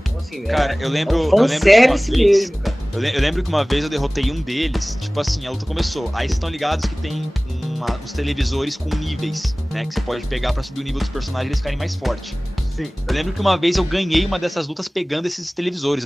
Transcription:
0.06 0.24 D#2 loud
0.06 kick loud
0.06 closed hi-hat loud
0.19 closed hi-hat soft
0.33 closed hi-hat medium
0.45 0.54 D#2 loud
0.45 closed hi-hat medium
0.57 kick loud
0.57 snare loud
0.57 clap medium
0.71 0.81 D#2 loud
0.71 closed hi-hat medium
0.84 1.03 D#3 loud
0.84 closed hi-hat medium
0.97 closed hi-hat soft
1.10 kick loud
1.10 closed hi-hat medium
1.24 1.33 D#2 loud
1.24 closed hi-hat medium
1.37 1.55 D#3 medium
1.37 closed hi-hat medium
1.50 closed hi-hat medium
1.62 kick loud
1.62 snare loud
1.62 clap medium
1.76 closed hi-hat soft
1.89 2.26 G#1 loud
1.89 closed hi-hat medium
2.02 closed hi-hat medium
2.15 kick loud
2.15 closed hi-hat loud
2.28 closed hi-hat soft
2.41 closed hi-hat medium
2.54 2.63 G#1 loud
2.54 closed hi-hat medium
2.66 kick loud
2.66 snare loud
2.66 clap medium
2.80 2.89 G#1 loud
2.80 closed hi-hat medium
2.93 3.11 G#2 loud
2.93 closed hi-hat medium
3.06 closed hi-hat soft
3.19 kick loud
3.19 closed hi-hat medium
3.32 3.47 G#1 loud
3.32 closed hi-hat medium
3.45 3.64 G#2 loud
3.45 closed hi-hat medium
3.58 closed hi-hat soft
3.71 kick loud
3.71 snare loud
3.71 clap medium
3.84 closed hi-hat medium
3.97 4.16 G1 loud
3.97 closed hi-hat medium
4.10 closed hi-hat medium
4.23 4.42 G#1 loud
4.23 kick loud
4.23 closed hi-hat medium
4.36 closed hi-hat soft
4.50 closed hi-hat medium
4.63 4.72 G#1 medium
4.63 closed hi-hat medium
4.75 kick loud
4.75 snare loud
4.75 clap medium
4.89 4.98 G#1 medium
4.89 closed hi-hat medium
5.02 5.20 G#2 loud
5.02 closed hi-hat medium
5.15 closed hi-hat soft
5.27 5.37 G#2 loud
5.27 kick loud
5.27 closed hi-hat medium
5.41 closed hi-hat medium
5.54 5.63 G#2 medium
5.54 closed hi-hat medium
5.67 5.76 C#2 loud
5.67 closed hi-hat medium
5.79 5.89 D#2 loud
5.79 kick loud
5.79 snare loud
5.79 clap medium
5.93 closed hi-hat medium
6.06 6.15 C#2 medium
6.06 closed hi-hat medium
6.19 6.28 D2 medium
6.19 closed hi-hat medium
6.32 6.50 D#2 loud
6.32 kick loud
6.32 closed hi-hat loud
6.45 closed hi-hat medium
6.59 closed hi-hat medium
6.71 6.80 D#2 loud
6.71 closed hi-hat medium
6.83 kick loud
6.83 snare loud
6.83 clap medium
6.97 7.06 D#2 medium
6.97 closed hi-hat medium
7.10 7.29 D#3 loud
7.10 closed hi-hat medium
7.23 closed hi-hat soft
7.36 kick loud
7.36 closed hi-hat medium
7.49 7.59 D#2 medium
7.49 closed hi-hat medium
7.62 7.81 D#3 loud
7.62 closed hi-hat medium
7.76 closed hi-hat medium
7.88 kick loud
7.88 snare loud
7.88 clap medium
8.02 closed hi-hat soft
8.14 8.33 D2 medium
8.14 closed hi-hat medium
8.28 closed hi-hat medium
8.41 8.59 D#2 loud
8.41 kick loud
8.41 closed hi-hat loud
8.54 closed hi-hat medium
8.67 closed hi-hat medium
8.80 8.89 D#2 loud
8.80 closed hi-hat medium
8.92 kick loud
8.92 snare loud
8.92 clap medium
9.06 9.15 D#2 medium
9.06 closed hi-hat soft
9.19 9.37 D#3 medium
9.19 closed hi-hat medium
9.32 closed hi-hat soft
9.45 kick loud
9.45 closed hi-hat medium
9.58 9.67 D#2 loud
9.58 closed hi-hat medium
9.71 9.89 D#3 loud
9.71 closed hi-hat medium
9.84 closed hi-hat soft
9.96 kick loud
9.96 snare loud
9.96 clap medium
10.11 closed hi-hat soft
10.23 10.60 F#1 loud
10.23 closed hi-hat medium
10.37 closed hi-hat medium
10.49 kick loud
10.49 closed hi-hat medium
10.63 closed hi-hat soft
10.76 closed hi-hat medium
10.88 10.98 F#1 loud
10.88 closed hi-hat medium
11.01 kick loud
11.01 snare loud
11.01 clap medium
11.14 11.24 F#1 loud
11.14 closed hi-hat medium
11.27 11.46 F#2 loud
11.27 closed hi-hat medium
11.41 closed hi-hat soft
11.53 kick loud
11.53 closed hi-hat medium
11.66 11.76 F#1 loud
11.66 closed hi-hat medium
11.79 11.98 F#2 medium
11.79 closed hi-hat medium
11.93 closed hi-hat medium
12.05 kick loud
12.05 snare loud
12.05 clap medium
12.19 closed hi-hat medium
12.32 12.50 F1 medium
12.32 closed hi-hat medium
12.45 closed hi-hat medium
12.58 12.76 F#1 loud
12.58 kick loud
12.58 closed hi-hat loud
12.71 closed hi-hat medium
12.85 closed hi-hat medium
12.97 13.06 F#1 loud
12.97 closed hi-hat medium
13.09 kick loud
13.09 snare loud
13.09 clap medium
13.23 13.32 F#1 medium
13.23 closed hi-hat medium
13.36 13.55 F#2 medium
13.36 closed hi-hat medium
13.49 closed hi-hat soft
13.75 13.93 F#1 loud
13.75 kick loud
13.75 snare loud
13.75 crash medium
14.15 14.32 F#1 loud
14.15 kick loud
14.15 snare loud
14.15 crash medium

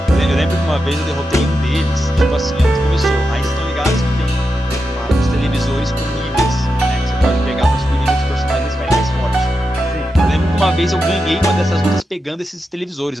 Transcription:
0.00 10.11 G4 medium
0.00 10.11 B4 medium
0.00 10.11 C#5 medium
0.00 2.15 E5 medium
0.05 1.31 E2 medium
0.05 1.31 G3 soft
0.05 5.07 B3 medium
0.05 5.07 C#4 medium
0.05 5.06 E4 medium
0.05 5.06 G4 medium
0.05 kick loud
0.05 ride medium
0.10 1.31 B3 soft
0.10 1.31 C#4 medium
0.50 ride medium
0.91 ride medium
1.33 2.56 D2 medium
1.33 snare loud
1.33 ride medium
1.75 ride medium
2.17 2.56 G3 soft
2.17 2.57 B3 soft
2.17 2.57 C#4 soft
2.17 kick medium
2.17 ride medium
2.21 2.60 B4 medium
2.59 3.82 C#2 medium
2.59 kick loud
2.59 ride medium
2.64 3.03 A4 medium
3.00 5.51 G4 medium
3.00 ride medium
3.42 ride medium
3.84 5.08 B1 medium
3.84 snare loud
3.84 ride medium
4.27 ride medium
4.70 snare soft
4.70 ride medium
5.09 6.34 A1 medium
5.09 5.53 D3 medium
5.09 7.21 G3 medium
5.09 7.21 B3 soft
5.09 5.51 B3 medium
5.09 7.21 C#4 medium
5.09 5.54 F4 medium
5.09 5.50 G4 medium
5.09 kick loud
5.09 ride medium
5.52 10.11 B3 medium
5.52 10.11 C#4 medium
5.52 10.11 E4 medium
5.52 10.11 G4 medium
5.52 ride medium
5.97 ride medium
6.34 7.60 B1 loud
6.34 6.39 G#5 medium
6.34 snare loud
6.34 ride medium
6.39 6.79 A5 medium
6.79 7.21 F#5 medium
6.79 ride medium
7.21 7.60 G3 soft
7.21 7.60 B3 soft
7.21 7.60 C#4 medium
7.21 7.64 E5 medium
7.21 kick medium
7.21 ride medium
7.61 8.86 C#2 medium
7.61 7.66 G#5 medium
7.61 8.05 A5 medium
7.61 kick loud
7.61 ride medium
8.05 8.48 F#5 loud
8.05 ride medium
8.48 8.90 E5 medium
8.48 ride medium
8.88 10.12 B1 medium
8.88 8.92 G#5 medium
8.88 snare loud
8.88 ride medium
8.92 9.32 A5 loud
9.32 9.74 F#5 medium
9.32 ride medium
9.74 10.17 E5 medium
9.74 ride medium
10.15 11.38 E2 medium
10.15 10.59 D#3 medium
10.15 11.82 F#3 soft
10.15 11.83 G#3 soft
10.15 10.59 C4 medium
10.15 11.83 D4 medium
10.15 10.58 F#4 medium
10.15 10.58 G#4 medium
10.15 12.00 G#4 medium
10.15 12.00 D5 medium
10.15 12.00 F#5 medium
10.15 10.58 G#5 medium
10.15 kick loud
10.15 ride medium
10.57 12.00 B3 medium
10.57 12.00 G#4 medium
10.57 ride medium
10.62 12.00 D4 medium
10.62 12.00 F#4 medium
10.62 11.01 F#5 medium
11.01 11.42 E5 medium
11.01 ride medium
11.41 12.00 F#2 loud
11.41 12.00 G#5 medium
11.41 snare loud
11.41 ride medium
11.83 12.00 F#3 soft
11.83 12.00 G#3 soft
11.83 12.00 D4 soft
11.83 ride medium

